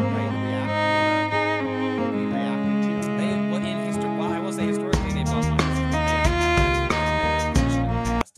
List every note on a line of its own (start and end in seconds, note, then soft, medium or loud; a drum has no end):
0.00 2.30 G#2 medium
0.00 0.32 A#3 medium
0.00 0.65 C4 medium
0.31 0.67 C4 medium
0.31 0.98 D#4 medium
0.65 1.97 C4 soft
0.65 1.30 D#4 loud
0.99 1.63 D#4 medium
1.31 1.62 D#4 medium
1.31 3.94 G#4 medium
1.60 1.67 C#4 medium
1.64 1.99 C4 medium
1.64 2.37 D#4 medium
1.98 2.12 A#3 medium
1.98 2.37 C4 medium
2.13 4.55 G#3 medium
2.31 4.93 C#3 medium
2.63 3.29 G#3 soft
2.97 3.61 E4 soft
3.30 4.59 G#3 soft
3.62 4.26 E4 medium
3.94 4.99 G#4 medium
4.28 5.00 E4 medium
4.58 4.90 G#3 medium
4.58 4.99 G#3 medium
4.92 5.34 D#2 medium
4.92 7.55 D#3 medium
4.92 5.24 G3 medium
4.92 kick loud
4.92 shaker medium
5.10 shaker soft
5.26 5.56 A#3 medium
5.26 5.90 A#3 medium
5.26 shaker soft
5.42 6.54 D#2 medium
5.42 shaker soft
5.58 5.95 C4 medium
5.58 6.23 D#4 soft
5.58 cross-stick medium
5.58 shaker medium
5.75 shaker soft
5.91 7.22 A#3 soft
5.91 6.29 D#4 medium
5.91 shaker soft
6.08 shaker soft
6.24 6.88 D#4 soft
6.24 6.91 F4 loud
6.24 kick medium
6.24 shaker medium
6.41 shaker soft
6.57 6.84 C#2 medium
6.57 7.62 G4 medium
6.57 kick medium
6.57 shaker soft
6.74 shaker soft
6.89 7.17 D#2 medium
6.89 7.62 D#4 medium
6.89 7.53 D#4 medium
6.89 cross-stick medium
6.89 shaker medium
7.06 shaker soft
7.22 7.50 D#2 medium
7.22 7.88 A#3 medium
7.39 shaker soft
7.55 7.96 A#1 medium
7.55 8.21 A#2 medium
7.55 7.86 C#4 medium
7.55 kick loud
7.55 shaker medium
7.72 shaker soft
7.88 8.21 A#3 soft
7.88 8.21 A#3 medium
8.05 8.21 A#1 medium
8.05 shaker soft